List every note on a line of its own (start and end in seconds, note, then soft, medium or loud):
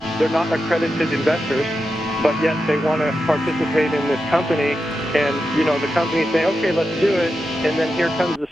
0.00 0.29 E3 medium
0.00 1.56 A3 medium
0.00 0.80 C4 medium
0.00 1.06 E4 medium
0.04 2.09 A2 medium
0.30 0.55 E3 medium
0.55 2.35 E3 medium
0.80 1.31 C4 medium
1.06 1.83 E4 medium
1.32 2.86 C4 medium
1.57 3.61 A3 medium
1.83 3.11 E4 medium
2.09 4.12 A2 medium
2.35 2.60 E3 medium
2.60 4.37 E3 medium
2.86 3.36 C4 medium
3.11 3.87 E4 medium
3.36 4.90 C4 medium
3.62 5.65 A3 medium
3.88 5.15 E4 medium
4.12 6.16 A2 medium
4.38 4.64 E3 medium
4.64 6.41 E3 medium
4.90 5.40 C4 medium
5.15 5.91 E4 medium
5.40 6.92 C4 medium
5.65 7.67 A3 medium
5.91 7.17 E4 medium
6.16 8.17 A2 medium
6.42 6.66 E3 medium
6.67 8.36 E3 medium
6.92 7.43 C4 medium
7.18 7.93 E4 medium
7.43 8.36 C4 medium
7.68 8.36 A3 medium
7.93 8.36 E4 medium
8.18 8.36 A2 medium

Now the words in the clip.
they're not accredited investors, but yet they want to participate in this company, and you know the company saying, okay, let's do it, and then here comes the